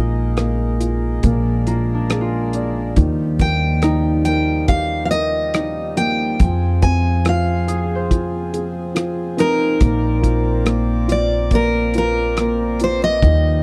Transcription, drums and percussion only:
0.37 cross-stick, closed hi-hat
0.81 closed hi-hat
1.23 kick, closed hi-hat
1.67 closed hi-hat
2.10 cross-stick, closed hi-hat
2.53 closed hi-hat
2.96 kick, closed hi-hat
3.39 kick, closed hi-hat
3.82 cross-stick, closed hi-hat
4.25 closed hi-hat
4.68 kick, closed hi-hat
5.11 closed hi-hat
5.54 cross-stick, closed hi-hat
5.97 closed hi-hat
6.40 kick, closed hi-hat
6.82 kick, closed hi-hat
7.25 cross-stick, closed hi-hat
7.68 closed hi-hat
8.11 kick, closed hi-hat
8.54 closed hi-hat
8.96 cross-stick, closed hi-hat
9.38 closed hi-hat
9.81 kick, closed hi-hat
10.24 kick, closed hi-hat
10.66 cross-stick, closed hi-hat
11.09 closed hi-hat
11.51 kick, closed hi-hat
11.94 closed hi-hat
12.37 cross-stick, closed hi-hat
12.80 closed hi-hat
13.22 kick, closed hi-hat

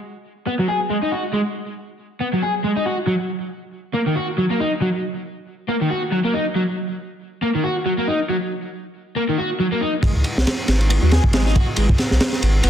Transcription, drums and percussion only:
10.03 kick, ride
10.24 ride
10.38 snare
10.47 snare, ride
10.68 snare, ride
10.81 ride
10.90 ride
11.11 snare, ride
11.24 kick
11.33 snare, ride
11.46 snare
11.56 kick, ride
11.76 ride
11.89 kick
11.98 snare, ride
12.11 snare
12.21 snare, ride
12.33 snare
12.43 ride
12.63 ride

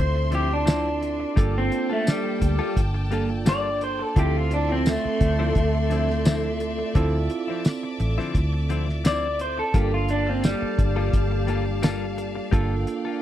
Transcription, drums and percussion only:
0.32 closed hi-hat
0.67 snare, closed hi-hat, tambourine
1.02 closed hi-hat
1.37 kick, closed hi-hat
1.72 closed hi-hat
2.07 snare, closed hi-hat, tambourine
2.42 kick, closed hi-hat
2.77 kick, closed hi-hat
3.12 closed hi-hat
3.46 snare, closed hi-hat, tambourine
3.81 closed hi-hat
4.16 kick, closed hi-hat
4.51 closed hi-hat
4.86 snare, closed hi-hat, tambourine
5.21 kick, closed hi-hat
5.55 kick, closed hi-hat
5.91 closed hi-hat
6.10 snare
6.25 snare, closed hi-hat, tambourine
6.60 closed hi-hat
6.95 kick, closed hi-hat
7.30 closed hi-hat
7.65 snare, closed hi-hat, tambourine
8.00 closed hi-hat
8.19 snare
8.35 kick, closed hi-hat
8.70 closed hi-hat
8.89 snare
9.05 snare, closed hi-hat, tambourine
9.39 closed hi-hat
9.74 kick, closed hi-hat
10.08 closed hi-hat
10.44 snare, closed hi-hat, tambourine
10.79 kick, closed hi-hat
11.13 kick, closed hi-hat
11.48 closed hi-hat
11.83 snare, closed hi-hat, tambourine
12.18 closed hi-hat
12.53 kick, closed hi-hat
12.87 closed hi-hat

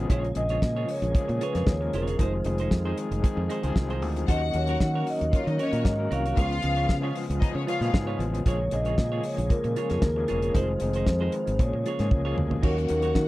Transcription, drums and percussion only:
0.10 kick, closed hi-hat
0.25 closed hi-hat
0.35 closed hi-hat
0.49 closed hi-hat
0.62 kick, snare
0.89 open hi-hat
1.03 closed hi-hat
1.15 kick, closed hi-hat
1.29 closed hi-hat
1.41 closed hi-hat
1.55 snare, closed hi-hat
1.67 kick, snare
1.93 closed hi-hat
2.07 closed hi-hat
2.19 kick, closed hi-hat
2.44 closed hi-hat
2.58 closed hi-hat
2.71 kick, snare
2.98 closed hi-hat
3.12 closed hi-hat
3.24 kick, closed hi-hat
3.50 closed hi-hat
3.63 closed hi-hat
3.76 kick, snare
3.90 closed hi-hat
4.02 open hi-hat
4.16 closed hi-hat
4.28 kick, closed hi-hat
4.54 closed hi-hat
4.67 closed hi-hat
4.80 kick, snare
5.07 open hi-hat
5.21 closed hi-hat
5.33 kick, closed hi-hat
5.48 closed hi-hat
5.59 closed hi-hat
5.73 closed hi-hat
5.85 kick, snare
6.12 closed hi-hat
6.26 closed hi-hat
6.37 kick, closed hi-hat
6.52 closed hi-hat
6.62 closed hi-hat
6.76 closed hi-hat
6.89 kick, snare
7.15 open hi-hat
7.30 closed hi-hat
7.42 kick, closed hi-hat
7.68 closed hi-hat
7.82 snare, closed hi-hat
7.94 kick, snare
8.20 closed hi-hat
8.35 closed hi-hat
8.46 kick, closed hi-hat
8.71 closed hi-hat
8.85 closed hi-hat
8.98 kick, snare
9.23 open hi-hat
9.38 closed hi-hat
9.50 kick, closed hi-hat
9.64 closed hi-hat
9.76 closed hi-hat
9.90 snare, closed hi-hat
10.02 kick, snare
10.28 closed hi-hat
10.42 closed hi-hat
10.55 kick, closed hi-hat
10.80 closed hi-hat
10.93 closed hi-hat
11.06 kick, snare
11.32 closed hi-hat
11.47 closed hi-hat
11.59 kick, closed hi-hat
11.86 closed hi-hat
11.99 snare, closed hi-hat
12.11 kick, high tom
12.38 mid tom
12.51 floor tom
12.63 kick, crash
12.78 closed hi-hat
12.88 closed hi-hat
13.02 closed hi-hat
13.15 kick, snare

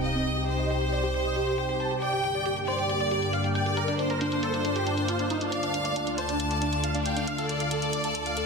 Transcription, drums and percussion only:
0.05 closed hi-hat
0.16 closed hi-hat
0.27 closed hi-hat
0.38 closed hi-hat
0.49 closed hi-hat
0.60 closed hi-hat
0.70 closed hi-hat
0.81 closed hi-hat
0.92 closed hi-hat
1.03 closed hi-hat
1.14 closed hi-hat
1.25 closed hi-hat
1.36 closed hi-hat
1.47 closed hi-hat
1.58 closed hi-hat
1.69 closed hi-hat
1.80 closed hi-hat
1.91 closed hi-hat
2.02 closed hi-hat
2.13 closed hi-hat
2.24 closed hi-hat
2.35 closed hi-hat
2.46 closed hi-hat
2.57 closed hi-hat
2.68 closed hi-hat
2.79 closed hi-hat
2.89 closed hi-hat
3.00 closed hi-hat
3.11 closed hi-hat
3.22 closed hi-hat
3.33 closed hi-hat
3.44 closed hi-hat
3.55 closed hi-hat
3.66 closed hi-hat
3.77 closed hi-hat
3.88 closed hi-hat
3.99 closed hi-hat
4.10 closed hi-hat
4.21 closed hi-hat
4.32 closed hi-hat
4.43 closed hi-hat
4.54 closed hi-hat
4.65 closed hi-hat
4.76 closed hi-hat
4.87 closed hi-hat
4.98 closed hi-hat
5.08 closed hi-hat
5.19 closed hi-hat
5.30 closed hi-hat
5.41 closed hi-hat
5.52 closed hi-hat
5.63 closed hi-hat
5.74 closed hi-hat
5.85 closed hi-hat
5.96 closed hi-hat
6.07 closed hi-hat
6.18 closed hi-hat
6.29 closed hi-hat
6.40 closed hi-hat
6.51 closed hi-hat
6.62 closed hi-hat
6.73 closed hi-hat
6.84 closed hi-hat
6.95 closed hi-hat
7.06 closed hi-hat
7.17 closed hi-hat
7.27 closed hi-hat
7.38 closed hi-hat
7.49 closed hi-hat
7.60 closed hi-hat
7.71 closed hi-hat
7.82 closed hi-hat
7.93 closed hi-hat
8.04 closed hi-hat
8.15 closed hi-hat
8.26 closed hi-hat
8.37 closed hi-hat

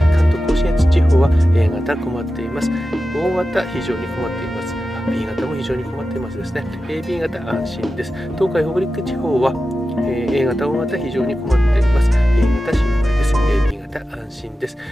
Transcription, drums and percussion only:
0.03 kick
0.18 cabasa
0.49 snare, cabasa
0.79 kick, cabasa
1.10 cabasa
1.25 kick
1.40 cabasa
2.93 snare
5.38 snare
7.83 snare
10.28 snare
11.50 cabasa
11.81 cabasa
12.12 cabasa
12.42 cabasa
12.73 kick, snare, cabasa
13.03 cabasa
13.34 cabasa

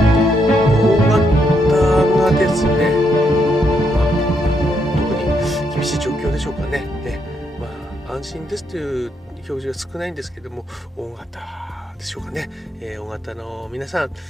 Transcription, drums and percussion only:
0.00 taiko
0.66 taiko mid
0.83 taiko high
0.99 taiko low-mid
1.16 taiko low
1.32 taiko
1.81 taiko
2.64 taiko
3.63 taiko
3.96 taiko
4.45 taiko
5.28 taiko
6.27 taiko
6.59 taiko
7.09 taiko
7.92 taiko
8.90 taiko

